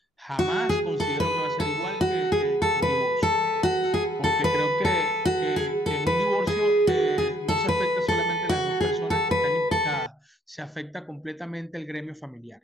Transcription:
0.39 0.67 F#4 medium
0.69 0.78 G#4 medium
1.00 1.18 A4 medium
1.20 1.58 B4 medium
1.60 1.98 A4 medium
2.01 2.29 F#4 loud
2.32 2.41 G#4 medium
2.62 2.80 A4 medium
2.82 3.20 B4 medium
3.23 3.61 A4 medium
3.63 3.92 F#4 loud
3.94 4.03 G#4 medium
4.24 4.42 A4 medium
4.44 4.82 B4 medium
4.85 5.23 A4 medium
5.25 5.54 F#4 loud
5.56 5.65 G#4 medium
5.86 6.04 A4 medium
6.07 6.45 B4 medium
6.47 6.85 G#4 medium
6.87 7.16 F#4 medium
7.18 7.27 G#4 medium
7.48 7.66 A4 medium
7.68 8.07 B4 medium
8.08 8.47 A4 medium
8.49 8.78 F#4 loud
8.80 8.89 G#4 medium
9.10 9.28 A4 medium
9.31 9.69 B4 medium
9.71 10.06 A4 medium

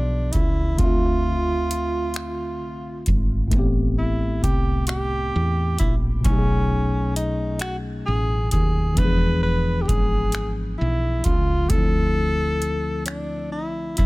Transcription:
0.00 0.30 B1 medium
0.00 0.73 E3 medium
0.00 0.77 F3 medium
0.00 0.74 B3 medium
0.00 0.34 D4 medium
0.00 0.76 D4 medium
0.00 0.79 G#4 medium
0.32 0.76 C#2 medium
0.32 0.79 E4 medium
0.32 kick medium
0.32 closed hi-hat medium
0.75 3.46 D3 medium
0.75 3.47 A3 medium
0.75 3.06 F4 medium
0.75 kick loud
0.75 closed hi-hat medium
0.80 2.63 D2 medium
0.80 3.49 C4 medium
0.80 3.50 E5 medium
0.86 3.51 F4 medium
1.71 closed hi-hat medium
2.14 finger snap medium
2.14 closed hi-hat soft
2.63 3.10 C2 medium
3.06 3.49 G#1 medium
3.06 kick medium
3.06 closed hi-hat medium
3.48 6.18 A2 medium
3.48 6.20 A3 medium
3.48 kick loud
3.48 closed hi-hat medium
3.53 4.39 A1 medium
3.53 6.21 B3 medium
3.53 6.23 C4 medium
3.59 6.24 G4 medium
3.99 4.40 E4 medium
4.43 5.30 C2 medium
4.43 4.86 G4 medium
4.43 kick medium
4.43 closed hi-hat medium
4.87 5.75 G4 loud
4.87 finger snap loud
4.87 closed hi-hat medium
5.36 5.76 E2 medium
5.78 6.22 A#1 medium
5.78 5.95 E4 medium
5.78 kick medium
5.78 closed hi-hat medium
6.21 8.91 B2 medium
6.21 8.93 F#3 medium
6.21 kick loud
6.21 closed hi-hat medium
6.25 8.03 B1 medium
6.25 8.94 A3 medium
6.25 7.12 C#4 medium
6.25 8.95 C#4 medium
6.30 8.96 D#4 medium
6.30 6.35 G4 medium
6.39 9.00 G#4 medium
7.16 7.58 D#4 medium
7.16 closed hi-hat medium
7.59 7.77 F#4 medium
7.59 finger snap loud
7.59 closed hi-hat medium
8.06 8.49 A1 medium
8.06 8.49 G#4 medium
8.51 8.94 D#2 medium
8.51 8.99 G#4 medium
8.51 kick medium
8.51 closed hi-hat medium
8.94 11.64 E3 medium
8.94 11.66 B3 medium
8.94 kick loud
8.94 closed hi-hat medium
8.98 9.85 E1 loud
8.98 11.67 D4 medium
8.98 9.42 B4 loud
9.02 11.68 F3 medium
9.02 11.70 G#4 medium
9.43 9.83 B4 medium
9.81 9.89 G4 medium
9.88 10.75 G#1 medium
9.88 10.52 G#4 medium
9.88 kick medium
9.88 closed hi-hat medium
10.32 finger snap medium
10.32 closed hi-hat soft
10.78 11.22 B1 medium
10.78 11.26 E4 medium
11.24 11.67 C#2 medium
11.24 11.71 F4 medium
11.24 kick medium
11.24 closed hi-hat medium
11.66 14.05 D3 medium
11.66 14.05 A3 medium
11.66 13.05 A4 loud
11.66 kick loud
11.66 closed hi-hat medium
11.71 13.54 D2 medium
11.71 14.05 C4 medium
11.71 14.05 E4 medium
11.77 14.05 F3 medium
12.62 closed hi-hat medium
13.06 13.48 D4 medium
13.06 finger snap medium
13.06 closed hi-hat medium
13.52 14.01 C2 medium
13.52 13.94 E4 medium
13.97 14.05 G#1 medium
13.97 14.05 E4 medium
13.97 kick medium
13.97 closed hi-hat medium

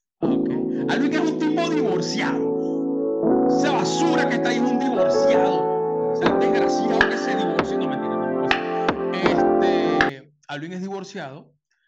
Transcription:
0.23 3.20 E3 medium
0.23 6.22 E3 medium
0.23 3.21 A3 medium
0.23 6.22 B3 medium
0.23 6.22 C#4 medium
0.23 3.23 A4 medium
0.27 3.22 B3 medium
0.27 3.23 C#4 medium
0.31 3.25 F#4 medium
3.23 6.20 E3 medium
3.23 6.21 A3 medium
3.23 6.23 G#5 medium
3.27 6.22 B3 medium
3.27 6.23 C#4 medium
3.31 6.24 F#4 medium
4.97 5.12 C#5 medium
4.97 5.13 E5 medium
5.13 5.33 A4 medium
5.13 5.33 C#5 medium
5.34 6.22 F#4 medium
5.34 6.22 A4 medium
6.23 9.20 F3 medium
6.23 10.09 F3 medium
6.23 9.21 A3 medium
6.23 10.09 A3 medium
6.23 10.09 C4 medium
6.23 10.09 G4 medium
6.23 kick loud
6.27 6.33 B3 medium
6.27 9.23 D4 medium
6.31 9.26 C4 medium
6.31 9.24 G4 medium
7.01 finger snap loud
7.59 kick medium
8.51 finger snap loud
8.89 kick medium
9.23 10.09 F3 medium
9.23 10.09 A3 medium
9.23 kick loud
9.27 10.09 C4 medium
9.27 10.09 D4 medium
9.31 9.36 F4 medium
9.38 10.09 G4 medium
10.01 finger snap loud

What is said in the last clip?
Ah, ok. no, no, Alvin es un tipo divorciado. no, Esa basura que está ahí es un divorciado. O sea, el desgraciado que se divorció. No, mentira, tampoco así. Este, Alvin es divorciado.